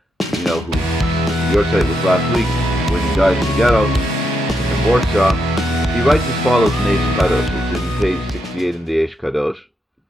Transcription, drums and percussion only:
0.20 snare medium
0.33 snare medium
0.46 snare medium
0.73 kick medium
0.73 open hi-hat medium
1.00 kick medium
1.27 snare loud
1.27 open hi-hat medium
1.54 kick medium
1.81 kick medium
1.81 open hi-hat medium
2.35 snare loud
2.35 open hi-hat medium
2.49 snare soft
2.88 kick medium
2.88 open hi-hat soft
3.15 kick medium
3.42 snare loud
3.42 open hi-hat medium
3.69 kick medium
3.95 kick medium
3.95 open hi-hat soft
4.50 snare loud
4.50 open hi-hat medium
5.03 kick medium
5.03 open hi-hat soft
5.30 kick medium
5.57 snare loud
5.57 open hi-hat medium
5.84 kick medium
6.12 kick medium
6.12 open hi-hat medium
6.66 snare loud
6.66 open hi-hat soft
7.20 kick medium
7.20 open hi-hat soft
7.48 kick medium
7.75 snare loud
7.75 open hi-hat medium
8.02 kick medium
8.29 kick medium
8.29 snare medium
8.44 snare medium
8.58 snare medium
8.71 snare medium
8.85 snare medium
8.99 snare medium
9.12 snare medium
9.26 snare medium

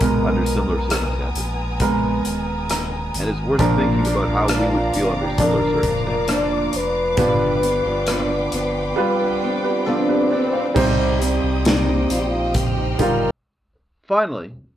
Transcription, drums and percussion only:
0.01 kick medium
0.01 closed hi-hat medium
0.46 closed hi-hat medium
0.90 cross-stick loud
0.90 closed hi-hat medium
1.35 closed hi-hat medium
1.80 kick medium
1.80 closed hi-hat medium
2.25 closed hi-hat medium
2.70 cross-stick medium
2.70 closed hi-hat medium
3.14 closed hi-hat medium
3.59 kick loud
3.59 closed hi-hat medium
4.05 closed hi-hat medium
4.48 cross-stick loud
4.48 closed hi-hat medium
4.94 closed hi-hat medium
5.38 kick medium
5.38 closed hi-hat medium
5.83 kick medium
5.83 closed hi-hat medium
6.28 cross-stick medium
6.28 closed hi-hat medium
6.73 closed hi-hat medium
7.17 kick loud
7.17 closed hi-hat medium
7.63 closed hi-hat medium
8.07 cross-stick medium
8.07 closed hi-hat medium
8.52 closed hi-hat medium
10.76 kick loud
10.76 crash medium
11.22 closed hi-hat medium
11.65 snare loud
11.65 closed hi-hat medium
12.10 closed hi-hat medium
12.54 kick medium
12.54 closed hi-hat medium
12.99 kick medium
12.99 closed hi-hat medium

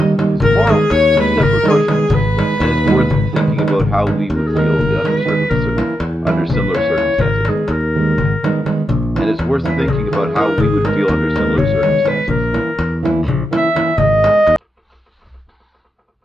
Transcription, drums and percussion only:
0.07 darbuka tek soft
0.19 darbuka tek medium
0.30 darbuka tek soft
0.40 darbuka dum medium
0.67 darbuka tek medium
0.90 darbuka tek medium
1.17 darbuka tek medium
1.40 darbuka dum medium
1.65 darbuka tek medium
1.77 darbuka tek soft
1.88 darbuka tek medium
1.99 darbuka tek soft
2.11 darbuka dum medium
2.39 darbuka tek medium
2.50 darbuka tek soft
2.61 darbuka tek medium
2.75 darbuka tek soft
2.88 darbuka tek medium
3.00 darbuka tek soft
3.11 darbuka dum medium
3.24 darbuka tek soft
3.36 darbuka tek medium
3.48 darbuka dum medium
3.59 darbuka tek medium
3.68 darbuka tek medium
3.79 darbuka dum medium
4.07 darbuka tek medium
4.19 darbuka tek soft
4.30 darbuka tek soft
4.44 darbuka tek soft
4.57 darbuka tek medium
4.68 darbuka tek soft
4.79 darbuka dum medium
4.92 darbuka tek soft
5.05 darbuka tek medium
5.29 darbuka tek medium
5.40 darbuka tek soft
5.51 darbuka dum medium
5.78 darbuka tek medium
5.90 darbuka tek soft
6.00 darbuka tek medium
6.13 darbuka tek soft
6.27 darbuka tek medium
6.38 darbuka tek soft
6.50 darbuka dum medium
6.62 darbuka tek soft
6.75 darbuka tek medium
6.98 darbuka tek medium
7.09 darbuka tek soft
7.19 darbuka dum medium
7.45 darbuka tek medium
7.57 darbuka tek soft
7.68 darbuka tek medium
7.81 darbuka tek soft
8.07 darbuka tek soft
8.18 darbuka dum medium
8.31 darbuka tek soft
8.44 darbuka tek medium
8.66 darbuka tek medium
8.78 darbuka tek soft
8.89 darbuka dum medium
9.03 darbuka tek soft
9.16 darbuka tek medium
9.28 darbuka tek soft
9.39 darbuka tek medium
9.53 darbuka tek soft
9.66 darbuka tek medium
9.77 darbuka tek soft
9.88 darbuka dum medium
10.02 darbuka tek soft
10.13 darbuka tek medium
10.24 darbuka tek soft
10.36 darbuka tek medium
10.48 darbuka tek soft
10.58 darbuka dum loud
10.85 darbuka tek medium
10.97 darbuka tek soft
11.08 darbuka tek medium
11.22 darbuka tek soft
11.36 darbuka tek medium
11.47 darbuka tek soft
11.58 darbuka dum medium
11.72 darbuka tek soft
11.83 darbuka tek medium
12.06 darbuka tek medium
12.18 darbuka tek soft
12.29 darbuka dum medium
12.54 darbuka tek medium
12.67 darbuka tek soft
12.79 darbuka tek medium
12.92 darbuka tek soft
13.05 darbuka tek medium
13.18 darbuka tek soft
13.28 darbuka dum medium
13.40 darbuka tek soft
13.53 darbuka tek medium
13.76 darbuka tek medium
13.98 darbuka dum loud
14.24 darbuka tek medium
14.35 darbuka tek soft
14.47 darbuka tek medium

